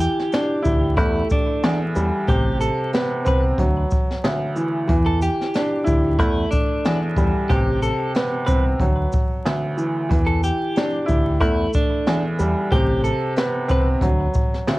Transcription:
0.00 0.97 E3 medium
0.00 0.94 G4 medium
0.00 closed hi-hat medium
0.00 shaker medium
0.20 snare soft
0.32 0.98 D4 medium
0.32 snare loud
0.32 closed hi-hat medium
0.62 0.98 D2 loud
0.62 0.96 E4 medium
0.62 kick loud
0.62 shaker medium
0.97 1.23 E2 loud
0.97 2.28 A3 medium
0.97 1.27 E4 medium
0.97 kick medium
0.97 closed hi-hat medium
1.30 1.79 D4 medium
1.30 kick medium
1.30 shaker medium
1.63 2.28 E2 medium
1.63 snare loud
1.63 closed hi-hat medium
1.96 2.10 E2 medium
1.96 2.28 G3 medium
1.96 shaker medium
2.28 2.67 A1 loud
2.28 3.58 C3 medium
2.28 2.58 G4 loud
2.28 kick loud
2.28 closed hi-hat loud
2.61 2.90 A4 medium
2.61 shaker medium
2.93 3.58 B3 medium
2.93 snare loud
2.93 closed hi-hat medium
3.25 3.51 C2 medium
3.25 3.58 C4 loud
3.25 3.43 B4 medium
3.25 kick medium
3.25 shaker medium
3.58 3.83 D2 loud
3.58 4.89 F#3 medium
3.58 kick medium
3.58 closed hi-hat medium
3.91 kick medium
3.91 shaker medium
4.11 snare soft
4.24 4.89 D2 medium
4.24 snare loud
4.24 closed hi-hat medium
4.56 4.86 E3 medium
4.56 shaker medium
4.88 5.28 E2 loud
4.88 6.19 E3 medium
4.88 kick loud
4.88 closed hi-hat loud
5.06 5.19 A4 medium
5.22 6.16 G4 medium
5.22 closed hi-hat medium
5.22 shaker medium
5.41 snare soft
5.54 6.20 D4 medium
5.54 snare loud
5.54 closed hi-hat medium
5.84 6.19 D2 loud
5.84 6.18 E4 medium
5.84 kick medium
5.84 shaker medium
6.19 6.44 E2 loud
6.19 7.49 A3 medium
6.19 6.49 E4 medium
6.19 kick medium
6.19 closed hi-hat medium
6.51 6.99 D4 medium
6.51 kick medium
6.51 closed hi-hat soft
6.51 shaker medium
6.85 7.50 E2 medium
6.85 snare loud
6.85 closed hi-hat medium
7.17 7.31 E2 medium
7.17 7.50 G3 medium
7.17 kick loud
7.17 shaker medium
7.49 7.89 A1 loud
7.49 8.80 C3 medium
7.49 7.79 G4 loud
7.49 kick loud
7.49 closed hi-hat loud
7.82 8.12 A4 medium
7.82 shaker medium
8.15 8.80 B3 medium
8.15 snare loud
8.15 closed hi-hat medium
8.46 8.73 C2 medium
8.46 8.80 C4 medium
8.46 8.63 B4 medium
8.46 kick loud
8.46 shaker medium
8.80 9.05 D2 loud
8.80 10.11 F#3 medium
8.80 kick medium
8.80 closed hi-hat medium
9.12 kick medium
9.12 closed hi-hat medium
9.12 shaker medium
9.45 10.11 D2 medium
9.45 snare loud
9.45 closed hi-hat medium
9.77 10.08 E3 medium
9.77 shaker medium
10.09 10.50 E2 loud
10.09 11.40 E3 medium
10.09 kick loud
10.09 closed hi-hat loud
10.27 10.41 A4 medium
10.43 11.37 G4 medium
10.43 shaker medium
10.76 11.42 D4 medium
10.76 snare loud
10.76 closed hi-hat medium
11.06 11.41 D2 loud
11.06 11.40 E4 medium
11.06 kick loud
11.06 shaker medium
11.40 11.66 E2 loud
11.40 12.71 A3 medium
11.40 11.70 E4 medium
11.40 kick medium
11.40 closed hi-hat medium
11.73 12.22 D4 medium
11.73 kick medium
11.73 shaker medium
12.06 12.72 E2 medium
12.06 snare loud
12.06 closed hi-hat medium
12.39 12.53 E2 medium
12.39 12.72 G3 medium
12.39 shaker medium
12.71 13.11 A1 loud
12.71 14.02 C3 medium
12.71 13.01 G4 loud
12.71 kick loud
12.71 closed hi-hat loud
13.04 13.33 A4 medium
13.04 closed hi-hat medium
13.04 shaker medium
13.36 14.02 B3 medium
13.36 snare loud
13.36 closed hi-hat medium
13.68 13.95 C2 medium
13.68 14.01 C4 medium
13.68 13.87 B4 medium
13.68 kick loud
13.68 shaker medium
14.01 14.27 D2 loud
14.01 14.78 F#3 medium
14.01 kick medium
14.01 closed hi-hat medium
14.34 kick medium
14.34 shaker medium
14.54 snare soft
14.67 14.78 D2 medium
14.67 snare loud
14.67 closed hi-hat medium

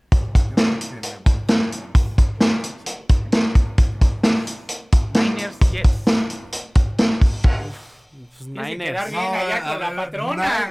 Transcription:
0.12 kick loud
0.12 closed hi-hat medium
0.35 kick medium
0.35 closed hi-hat medium
0.57 snare medium
0.57 closed hi-hat medium
0.81 closed hi-hat medium
1.03 closed hi-hat medium
1.26 kick medium
1.26 closed hi-hat medium
1.48 snare loud
1.48 closed hi-hat medium
1.72 closed hi-hat medium
1.95 kick loud
1.95 closed hi-hat medium
2.18 kick medium
2.18 closed hi-hat medium
2.41 snare medium
2.41 closed hi-hat medium
2.64 closed hi-hat medium
2.86 closed hi-hat medium
3.09 kick medium
3.09 closed hi-hat medium
3.32 snare loud
3.32 closed hi-hat medium
3.55 kick medium
3.55 closed hi-hat medium
3.78 kick loud
3.78 closed hi-hat medium
4.01 kick medium
4.01 closed hi-hat medium
4.23 snare medium
4.23 closed hi-hat medium
4.47 closed hi-hat medium
4.69 closed hi-hat medium
4.92 kick medium
4.92 closed hi-hat medium
5.14 snare loud
5.14 closed hi-hat medium
5.38 closed hi-hat medium
5.61 kick loud
5.61 closed hi-hat medium
5.84 kick medium
5.84 closed hi-hat medium
6.07 snare loud
6.07 closed hi-hat medium
6.30 closed hi-hat medium
6.52 closed hi-hat medium
6.75 kick medium
6.75 closed hi-hat medium
6.98 snare loud
6.98 closed hi-hat medium
7.21 kick medium
7.21 open hi-hat medium
7.44 kick medium
7.44 crash medium

